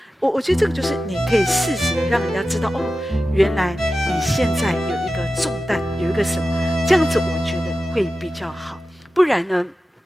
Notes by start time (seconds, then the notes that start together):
0.49 E2
0.83 B3 E4 G4
1.14 B1 E5
1.30 G5
1.46 B3 E4 G4 F#5
1.63 E5
1.79 E2 D5
1.97 C5
2.12 B3 E4 G4 B4
2.29 A4
2.44 E2 B4
2.78 B3 E4 G4 C5
3.10 D2
3.42 A3 D4 F#4
3.75 D2 E5
3.95 G5
4.06 A3 D4 F#4 F#5
4.25 E5
4.40 E2
4.57 D5
4.72 B3 E4 G4 E5
4.90 F#5
5.06 B1 E5
5.37 B3 E4 G4
5.69 E2 B3 E4 E5
5.73 G4